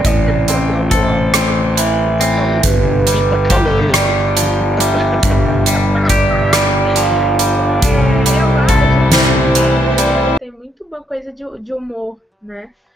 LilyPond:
<<
  \new Staff \with { instrumentName = "Vibraphone" } { \time 6/8 \key g \mixolydian \tempo 4. = 46 d''8 r8 c''4 e''4 | b'4 r8 d''4 e''8~ | e''8 r8 d''4 f''4 | a'4 r8 c''4 d''8 | }
  \new Staff \with { instrumentName = "String section" } { \time 6/8 \key g \mixolydian r2. | r2. | r2. | <c a e' c''>2. | }
  \new Staff \with { instrumentName = "Clean electric guitar" } { \clef bass \time 6/8 \key g \mixolydian <a, e c' a'>8 c'8 a'8 c'8 e8 c'8 | g,8 g8 g'8 g8 f8 g8 | g,8 g8 g'8 g8 f8 g8 | c8 g8 a'8 g8 e8 g8 | }
  \new Staff \with { instrumentName = "Fingered electric bass" } { \clef bass \time 6/8 \key g \mixolydian a,,2. | g,,2. | g,,2. | c,2. | }
  \new DrumStaff \with { instrumentName = "Drums" } \drummode { \time 6/8 <hh bd>8 hh8 <hh bd>8 <hh ss>8 hh8 hh8 | <hh bd>8 hh8 <hh bd>8 <hh ss>8 hh8 hh8 | <hh bd>8 hh8 <hh bd>8 <hh ss>8 hh8 hh8 | <hh bd>8 hh8 <hh bd>8 <hh sn>8 hh8 hh8 | }
>>